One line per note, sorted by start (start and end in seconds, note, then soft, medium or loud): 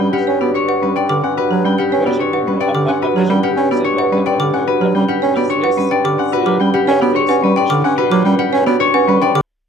0.00 9.41 G2 medium
0.00 0.10 G3 medium
0.00 0.17 C#4 medium
0.00 0.12 G4 medium
0.00 0.81 B4 medium
0.00 0.54 C#5 loud
0.00 0.40 D5 loud
0.00 1.23 F#5 medium
0.00 1.64 G5 medium
0.13 1.78 G4 medium
0.13 0.31 G4 medium
0.13 0.31 F#5 medium
0.27 0.38 C#4 medium
0.27 0.45 C#5 loud
0.41 0.51 B3 medium
0.41 0.59 F#4 medium
0.41 0.95 D5 medium
0.54 0.72 D4 medium
0.54 2.19 C#5 medium
0.68 0.86 B4 medium
0.68 0.86 F#5 medium
0.82 0.93 G3 medium
0.82 1.00 C#4 medium
0.82 1.36 B4 medium
0.96 1.14 D4 medium
0.96 2.05 D5 medium
0.96 1.14 G5 medium
1.09 1.20 D3 medium
1.09 1.27 G4 loud
1.09 1.27 D6 loud
1.23 1.34 C#4 medium
1.23 1.41 D4 medium
1.23 2.87 F#5 medium
1.37 1.55 F#4 medium
1.37 2.46 B4 medium
1.51 1.61 F#3 medium
1.51 1.69 G4 medium
1.65 1.75 G3 medium
1.65 1.82 C#4 medium
1.65 3.28 G5 medium
1.78 1.96 G4 medium
1.78 3.42 G4 medium
1.78 1.96 F#5 medium
1.92 2.03 C#4 medium
1.92 2.10 C#5 medium
2.06 2.16 B3 medium
2.06 2.24 F#4 medium
2.06 2.59 D5 medium
2.19 2.38 D4 medium
2.19 3.83 C#5 medium
2.33 2.51 B4 medium
2.33 2.51 F#5 medium
2.47 2.58 G3 medium
2.47 2.65 C#4 medium
2.47 3.01 B4 medium
2.60 2.79 D4 medium
2.60 3.70 D5 medium
2.60 2.79 G5 medium
2.75 2.85 D3 medium
2.75 2.93 G4 medium
2.75 2.93 D6 medium
2.88 2.99 C#4 medium
2.88 3.06 D4 medium
2.88 4.52 F#5 medium
3.02 3.20 F#4 medium
3.02 4.11 B4 loud
3.16 3.26 F#3 medium
3.16 3.34 G4 medium
3.29 3.40 G3 medium
3.29 3.48 C#4 medium
3.29 4.94 G5 medium
3.43 5.08 G4 medium
3.43 3.61 G4 medium
3.43 3.61 F#5 medium
3.57 3.67 C#4 medium
3.57 3.75 C#5 medium
3.71 3.81 B3 medium
3.71 3.89 F#4 medium
3.71 4.25 D5 medium
3.84 4.03 D4 medium
3.84 5.49 C#5 medium
3.98 4.16 B4 medium
3.98 4.16 F#5 medium
4.12 4.22 G3 medium
4.12 4.30 C#4 medium
4.12 4.66 B4 medium
4.26 4.44 D4 medium
4.26 5.35 D5 medium
4.26 4.44 G5 medium
4.39 4.50 D3 medium
4.39 4.58 G4 loud
4.39 4.58 D6 loud
4.53 4.64 C#4 medium
4.53 4.72 D4 medium
4.53 6.18 F#5 medium
4.68 4.85 F#4 medium
4.68 5.76 B4 loud
4.81 4.91 F#3 medium
4.81 4.99 G4 medium
4.95 5.05 G3 medium
4.95 5.13 C#4 medium
4.95 6.59 G5 medium
5.09 5.27 G4 medium
5.09 6.73 G4 loud
5.09 5.26 F#5 medium
5.22 5.33 C#4 medium
5.22 5.40 C#5 loud
5.36 5.47 B3 medium
5.36 5.54 F#4 medium
5.36 5.90 D5 medium
5.50 5.68 D4 medium
5.50 7.14 C#5 medium
5.63 5.82 B4 medium
5.63 5.82 F#5 loud
5.77 5.88 G3 medium
5.77 5.95 C#4 medium
5.77 6.32 B4 medium
5.91 6.09 D4 medium
5.91 7.00 D5 loud
5.91 6.09 G5 medium
6.05 6.15 D3 medium
6.05 6.23 G4 loud
6.05 6.23 D6 loud
6.18 6.29 C#4 medium
6.18 6.37 D4 medium
6.18 7.83 F#5 medium
6.32 6.50 F#4 medium
6.32 7.42 B4 loud
6.46 6.57 F#3 medium
6.46 6.64 G4 loud
6.46 6.64 D6 medium
6.60 6.70 G3 medium
6.60 6.78 C#4 medium
6.60 8.24 G5 medium
6.74 6.92 G4 medium
6.74 8.38 G4 loud
6.74 6.92 F#5 medium
6.87 6.98 C#4 loud
6.87 7.05 C#5 loud
7.01 7.12 B3 medium
7.01 7.19 F#4 medium
7.01 7.56 D5 medium
7.15 7.33 D4 medium
7.15 8.79 C#5 loud
7.29 7.39 C#4 medium
7.29 7.47 B4 medium
7.29 7.47 F#5 loud
7.43 7.53 G3 medium
7.43 7.60 C#4 medium
7.43 7.97 B4 medium
7.56 7.74 D4 medium
7.56 8.65 D5 loud
7.56 7.74 G5 medium
7.70 7.81 D3 medium
7.70 7.88 G4 loud
7.70 7.88 D6 loud
7.84 7.94 C#4 medium
7.84 8.02 D4 medium
7.84 9.41 F#5 medium
7.98 8.16 F#4 medium
7.98 9.07 B4 loud
8.11 8.22 F#3 medium
8.11 8.29 G4 loud
8.11 8.29 D6 loud
8.25 8.35 G3 medium
8.25 8.43 C#4 medium
8.25 9.41 G5 medium
8.39 9.41 G4 loud
8.39 8.57 G4 medium
8.39 8.57 F#5 medium
8.53 8.63 C#4 loud
8.53 8.71 C#5 loud
8.66 8.77 B3 medium
8.66 8.84 F#4 loud
8.66 9.21 D5 medium
8.80 8.98 D4 medium
8.80 9.41 C#5 loud
8.94 9.04 C#4 medium
8.94 9.12 B4 loud
8.94 9.12 F#5 loud
9.08 9.18 G3 medium
9.08 9.26 C#4 medium
9.08 9.41 B4 medium
9.22 9.39 D4 medium
9.22 9.41 D5 loud
9.22 9.39 G5 medium
9.35 9.41 D3 medium
9.35 9.41 G4 loud
9.35 9.41 D6 loud